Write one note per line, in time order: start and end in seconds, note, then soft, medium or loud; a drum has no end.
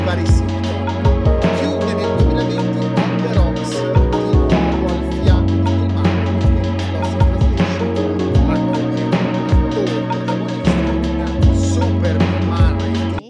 0.00 2.13 F#2 medium
0.00 4.46 F#3 medium
0.00 2.15 G#3 medium
0.00 2.16 A#3 medium
0.00 2.18 C#4 medium
0.00 1.04 E4 medium
0.00 2.16 E4 medium
0.00 2.16 G#4 medium
0.00 4.46 C#5 medium
0.11 closed hi-hat soft
0.26 kick medium
0.26 closed hi-hat medium
0.30 shaker medium
0.49 closed hi-hat medium
0.64 closed hi-hat medium
0.64 shaker medium
0.87 closed hi-hat soft
0.87 high woodblock medium
1.05 1.25 G#4 medium
1.05 1.25 C#5 medium
1.05 kick medium
1.05 closed hi-hat medium
1.05 high woodblock medium
1.05 shaker medium
1.25 1.43 A#4 medium
1.25 1.42 D#5 medium
1.25 kick medium
1.25 closed hi-hat soft
1.42 1.80 A#4 medium
1.42 1.80 E5 medium
1.42 snare loud
1.42 closed hi-hat medium
1.42 shaker medium
1.64 closed hi-hat soft
1.64 high woodblock soft
1.80 2.02 G#4 medium
1.80 2.02 C#5 medium
1.80 closed hi-hat medium
1.80 shaker medium
2.04 2.40 E4 medium
2.04 2.40 A#4 medium
2.04 closed hi-hat soft
2.15 4.44 B2 medium
2.15 4.45 F#3 medium
2.15 shaker medium
2.19 5.24 B2 medium
2.19 4.47 A#3 medium
2.19 4.48 D#4 medium
2.19 4.48 A#4 medium
2.19 kick medium
2.19 closed hi-hat medium
2.23 3.72 C#4 medium
2.23 3.74 D#4 medium
2.40 closed hi-hat soft
2.58 closed hi-hat medium
2.58 high woodblock medium
2.58 shaker soft
2.82 closed hi-hat soft
2.97 snare loud
2.97 closed hi-hat medium
2.97 shaker medium
3.19 closed hi-hat soft
3.33 kick medium
3.33 closed hi-hat medium
3.38 shaker medium
3.56 closed hi-hat medium
3.71 3.95 G#4 medium
3.71 3.94 C#5 medium
3.71 closed hi-hat loud
3.71 shaker medium
3.95 4.12 F#4 medium
3.95 4.11 B4 medium
3.95 kick loud
3.95 closed hi-hat soft
3.95 high woodblock medium
4.13 4.33 D#4 medium
4.13 4.33 G#4 medium
4.13 closed hi-hat medium
4.13 high woodblock medium
4.13 shaker medium
4.33 4.71 C#4 medium
4.33 4.70 F#4 medium
4.33 kick medium
4.33 closed hi-hat medium
4.48 5.26 C#2 medium
4.48 5.27 F3 medium
4.48 5.26 F3 medium
4.48 5.27 A3 medium
4.48 8.31 E4 medium
4.48 5.26 A4 medium
4.48 5.26 C#5 medium
4.48 snare loud
4.48 closed hi-hat medium
4.48 shaker medium
4.53 5.28 B3 medium
4.53 5.29 E4 medium
4.72 closed hi-hat soft
4.72 high woodblock soft
4.88 closed hi-hat medium
4.88 shaker medium
5.12 closed hi-hat soft
5.22 8.29 F#2 medium
5.22 8.30 G#3 medium
5.22 shaker medium
5.27 10.62 F#3 medium
5.27 5.35 A3 medium
5.27 8.32 A#3 medium
5.27 8.32 G#4 medium
5.27 13.19 C#5 medium
5.27 kick medium
5.27 closed hi-hat medium
5.31 8.35 A#3 medium
5.31 7.56 C#4 medium
5.31 7.57 E4 medium
5.48 closed hi-hat soft
5.66 closed hi-hat medium
5.66 high woodblock medium
5.66 shaker soft
5.89 closed hi-hat soft
6.04 snare medium
6.04 closed hi-hat medium
6.04 shaker medium
6.26 closed hi-hat soft
6.41 kick medium
6.41 closed hi-hat medium
6.45 shaker soft
6.64 closed hi-hat medium
6.79 closed hi-hat medium
6.79 shaker medium
7.02 closed hi-hat soft
7.02 high woodblock medium
7.20 kick medium
7.20 closed hi-hat medium
7.20 high woodblock medium
7.20 shaker medium
7.41 kick medium
7.41 closed hi-hat medium
7.57 snare loud
7.57 closed hi-hat medium
7.57 shaker medium
7.79 7.96 E4 soft
7.79 7.96 A#4 medium
7.79 closed hi-hat soft
7.79 high woodblock soft
7.95 8.18 D#4 medium
7.95 8.18 G#4 medium
7.95 closed hi-hat medium
7.95 shaker soft
8.19 8.37 C#4 medium
8.19 8.55 F#4 medium
8.19 closed hi-hat soft
8.30 10.59 B2 medium
8.30 10.61 F#3 medium
8.30 shaker medium
8.35 10.64 B2 medium
8.35 10.62 A#3 medium
8.35 10.64 C#4 medium
8.35 10.63 D#4 medium
8.35 10.64 A#4 medium
8.35 kick medium
8.35 closed hi-hat medium
8.42 8.46 D4 medium
8.48 10.68 D#4 medium
8.56 closed hi-hat soft
8.73 closed hi-hat medium
8.73 high woodblock medium
8.73 shaker soft
8.97 closed hi-hat medium
9.12 snare loud
9.12 closed hi-hat medium
9.12 shaker medium
9.34 closed hi-hat soft
9.49 kick medium
9.49 closed hi-hat medium
9.53 shaker medium
9.71 closed hi-hat medium
9.87 closed hi-hat loud
9.87 shaker medium
10.10 closed hi-hat soft
10.10 high woodblock medium
10.28 closed hi-hat medium
10.28 high woodblock medium
10.28 shaker medium
10.48 closed hi-hat soft
10.64 11.42 C#2 medium
10.64 11.42 F3 medium
10.64 11.43 A3 medium
10.64 11.42 B3 medium
10.64 11.41 E4 medium
10.64 11.42 A4 medium
10.64 snare loud
10.64 closed hi-hat medium
10.64 shaker medium
10.68 11.44 B3 medium
10.68 11.45 E4 medium
10.87 closed hi-hat soft
10.87 high woodblock soft
11.03 closed hi-hat medium
11.03 shaker soft
11.27 closed hi-hat soft
11.38 13.19 F#2 medium
11.38 13.19 G#3 medium
11.38 shaker medium
11.43 13.19 F#3 medium
11.43 13.19 A#3 medium
11.43 13.19 E4 medium
11.43 13.19 G#4 medium
11.43 kick medium
11.43 closed hi-hat medium
11.47 13.19 C#4 medium
11.47 13.19 E4 medium
11.63 closed hi-hat soft
11.81 closed hi-hat medium
11.81 high woodblock medium
11.81 shaker soft
12.05 closed hi-hat soft
12.20 snare loud
12.20 closed hi-hat medium
12.20 shaker medium
12.42 closed hi-hat soft
12.57 kick medium
12.57 closed hi-hat medium
12.61 shaker medium
12.79 closed hi-hat medium
12.94 closed hi-hat medium
12.94 shaker medium